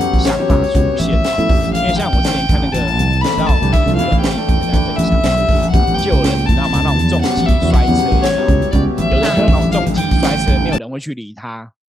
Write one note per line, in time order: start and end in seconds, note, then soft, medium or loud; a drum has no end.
0.00 0.27 F#3 medium
0.00 0.28 B3 medium
0.00 0.28 C#4 medium
0.00 0.28 G4 medium
0.00 0.26 F#5 medium
0.00 closed hi-hat medium
0.00 low conga medium
0.13 0.36 A1 medium
0.13 kick medium
0.13 closed hi-hat soft
0.24 1.00 C#5 medium
0.24 snare loud
0.24 closed hi-hat medium
0.38 0.65 F#3 medium
0.38 0.65 B3 medium
0.38 0.66 C#4 medium
0.38 0.66 G4 medium
0.50 0.62 C#2 medium
0.50 kick medium
0.50 closed hi-hat medium
0.50 low conga medium
0.64 muted fretless electric bass stroke soft
0.64 closed hi-hat soft
0.74 0.87 C#2 medium
0.74 1.21 B3 medium
0.74 1.21 C#4 medium
0.74 1.21 F#4 medium
0.74 1.21 G4 medium
0.74 kick medium
0.74 closed hi-hat medium
0.74 low conga medium
0.89 muted fretless electric bass stroke soft
0.99 1.22 A1 medium
0.99 1.73 E5 medium
0.99 closed hi-hat medium
0.99 high conga medium
1.13 kick medium
1.24 snare medium
1.24 closed hi-hat medium
1.37 1.48 A2 medium
1.37 1.49 F#3 medium
1.37 1.49 B3 medium
1.37 1.49 C#4 medium
1.37 1.50 E4 medium
1.37 closed hi-hat soft
1.37 high conga medium
1.48 1.84 A1 medium
1.48 2.29 E3 medium
1.48 2.29 A3 medium
1.48 2.30 D4 medium
1.48 2.30 G4 medium
1.48 kick medium
1.48 open hi-hat medium
1.48 low conga medium
1.63 closed hi-hat soft
1.63 high conga medium
1.74 1.97 F5 loud
1.74 closed hi-hat medium
1.87 1.98 A1 medium
1.87 closed hi-hat soft
1.87 high conga medium
1.98 2.73 G5 medium
1.98 closed hi-hat medium
1.98 low conga medium
2.13 2.46 A1 medium
2.13 kick medium
2.13 closed hi-hat soft
2.24 snare loud
2.24 closed hi-hat medium
2.38 closed hi-hat soft
2.49 2.72 A1 medium
2.49 kick medium
2.49 closed hi-hat medium
2.49 low conga medium
2.72 2.99 A1 medium
2.72 3.23 A5 medium
2.72 closed hi-hat medium
2.72 low conga medium
2.88 closed hi-hat soft
2.99 3.21 C2 medium
2.99 closed hi-hat medium
2.99 high conga medium
3.13 closed hi-hat soft
3.21 3.51 E3 medium
3.21 3.52 A3 medium
3.21 3.52 D4 medium
3.21 3.52 A4 medium
3.21 3.48 B5 loud
3.21 snare medium
3.21 closed hi-hat medium
3.37 3.48 A1 medium
3.37 closed hi-hat soft
3.37 high conga medium
3.47 3.74 A5 medium
3.47 kick medium
3.47 closed hi-hat medium
3.47 low conga medium
3.60 3.72 C2 medium
3.60 3.79 E3 medium
3.60 3.80 A3 medium
3.60 3.80 D4 medium
3.60 3.80 G4 medium
3.60 closed hi-hat soft
3.60 high conga medium
3.72 3.95 E5 medium
3.72 kick loud
3.72 closed hi-hat medium
3.86 3.97 C2 medium
3.86 3.95 E3 medium
3.86 3.95 A3 medium
3.86 3.96 D4 medium
3.86 3.96 F4 medium
3.86 closed hi-hat soft
3.86 high conga medium
3.96 4.27 E3 medium
3.96 4.27 A3 medium
3.96 4.27 D4 medium
3.96 4.27 E4 medium
3.96 4.20 F5 medium
3.96 closed hi-hat medium
3.96 low conga medium
4.12 4.35 A1 medium
4.12 kick medium
4.12 closed hi-hat soft
4.20 4.98 G5 medium
4.20 snare loud
4.20 closed hi-hat medium
4.36 4.64 E3 medium
4.36 4.65 A3 medium
4.36 4.65 D4 medium
4.36 4.65 A4 medium
4.49 4.61 A1 medium
4.49 kick medium
4.49 closed hi-hat medium
4.49 low conga medium
4.62 muted fretless electric bass stroke soft
4.62 closed hi-hat soft
4.62 high conga medium
4.72 4.86 A1 medium
4.72 5.20 E3 medium
4.72 5.20 A3 medium
4.72 5.20 D4 medium
4.72 5.20 E4 medium
4.72 kick medium
4.72 closed hi-hat medium
4.72 low conga medium
4.88 muted fretless electric bass stroke soft
4.96 5.21 A1 medium
4.96 5.70 E5 medium
4.96 closed hi-hat medium
4.96 high conga medium
5.12 kick medium
5.24 5.46 B1 medium
5.24 snare loud
5.24 closed hi-hat medium
5.36 5.64 E3 medium
5.36 5.65 A3 medium
5.36 5.65 D4 medium
5.36 5.65 G4 medium
5.36 closed hi-hat soft
5.49 5.71 A1 medium
5.49 kick medium
5.49 open hi-hat medium
5.49 low conga medium
5.63 closed hi-hat soft
5.63 high conga medium
5.71 5.86 A1 loud
5.71 9.45 C#3 medium
5.71 6.47 G3 medium
5.71 10.78 G3 medium
5.71 6.47 B3 medium
5.71 9.45 B3 medium
5.71 6.48 C#4 medium
5.71 9.45 E4 medium
5.71 6.48 G4 medium
5.71 5.96 F#5 medium
5.71 kick loud
5.71 closed hi-hat medium
5.87 5.98 A1 medium
5.87 closed hi-hat soft
5.87 high conga medium
5.95 6.48 G5 medium
5.95 closed hi-hat medium
5.99 low conga medium
6.12 6.45 C#2 medium
6.12 kick medium
6.12 closed hi-hat soft
6.24 snare loud
6.24 closed hi-hat medium
6.38 closed hi-hat soft
6.46 6.72 A1 medium
6.46 7.21 A5 medium
6.46 kick medium
6.46 closed hi-hat medium
6.46 low conga medium
6.63 snare soft
6.74 6.98 C#2 medium
6.74 closed hi-hat medium
6.74 low conga medium
6.88 closed hi-hat soft
6.98 7.21 E2 medium
6.98 closed hi-hat medium
6.98 high conga medium
7.13 closed hi-hat soft
7.22 7.51 F#3 medium
7.22 7.52 B3 medium
7.22 7.52 C#4 medium
7.22 7.52 G4 medium
7.22 7.47 F#5 medium
7.22 snare medium
7.22 closed hi-hat medium
7.37 7.48 A1 medium
7.37 closed hi-hat soft
7.37 high conga medium
7.46 7.72 E5 medium
7.46 kick medium
7.46 closed hi-hat medium
7.46 low conga medium
7.62 7.72 E2 medium
7.62 7.80 F#3 medium
7.62 7.80 B3 medium
7.62 7.81 C#4 medium
7.62 7.81 F#4 medium
7.62 closed hi-hat soft
7.62 high conga medium
7.71 8.23 F#5 loud
7.71 kick loud
7.71 closed hi-hat medium
7.87 7.98 E2 medium
7.87 7.96 F#3 medium
7.87 7.96 B3 medium
7.87 7.96 C#4 medium
7.87 7.97 G4 medium
7.87 closed hi-hat soft
7.87 high conga medium
7.98 8.26 F#3 medium
7.98 8.27 B3 medium
7.98 8.27 C#4 medium
7.98 8.27 G4 medium
7.98 closed hi-hat medium
7.98 low conga medium
8.12 8.35 A1 medium
8.12 kick medium
8.12 closed hi-hat soft
8.22 8.71 C#5 medium
8.22 snare loud
8.22 closed hi-hat medium
8.37 8.65 F#3 medium
8.37 8.65 B3 medium
8.37 8.65 C#4 medium
8.37 8.65 G4 medium
8.48 8.61 C#2 medium
8.48 kick medium
8.48 closed hi-hat medium
8.48 low conga medium
8.62 muted fretless electric bass stroke soft
8.62 closed hi-hat soft
8.71 8.86 C#2 medium
8.71 9.20 B3 medium
8.71 9.21 C#4 medium
8.71 9.20 F#4 medium
8.71 9.21 G4 medium
8.71 8.83 D5 medium
8.71 kick medium
8.71 closed hi-hat medium
8.71 low conga medium
8.87 muted fretless electric bass stroke soft
8.98 9.21 A1 medium
8.98 9.69 E5 medium
8.98 closed hi-hat medium
8.98 high conga medium
9.12 kick medium
9.23 snare medium
9.23 closed hi-hat medium
9.37 9.47 A2 medium
9.37 9.48 F#3 medium
9.37 9.49 B3 medium
9.37 9.49 C#4 medium
9.37 9.48 G4 medium
9.37 closed hi-hat soft
9.37 high conga medium
9.47 9.83 A1 loud
9.47 10.78 D3 medium
9.47 10.28 E3 medium
9.47 10.29 A3 medium
9.47 10.78 A3 medium
9.47 10.29 D4 medium
9.47 10.78 E4 medium
9.47 10.29 G4 medium
9.47 kick loud
9.47 open hi-hat medium
9.47 low conga medium
9.61 closed hi-hat soft
9.61 high conga medium
9.72 9.83 F5 medium
9.72 closed hi-hat medium
9.86 9.97 A1 medium
9.86 closed hi-hat soft
9.86 high conga medium
9.96 10.73 G5 medium
9.96 closed hi-hat medium
9.96 low conga medium
10.11 10.45 A1 medium
10.11 kick medium
10.11 closed hi-hat soft
10.23 snare loud
10.23 closed hi-hat medium
10.36 closed hi-hat soft
10.47 10.71 A1 medium
10.47 kick medium
10.47 closed hi-hat medium
10.47 low conga medium
10.72 10.78 A1 medium
10.72 10.78 A5 medium
10.72 closed hi-hat medium
10.72 low conga medium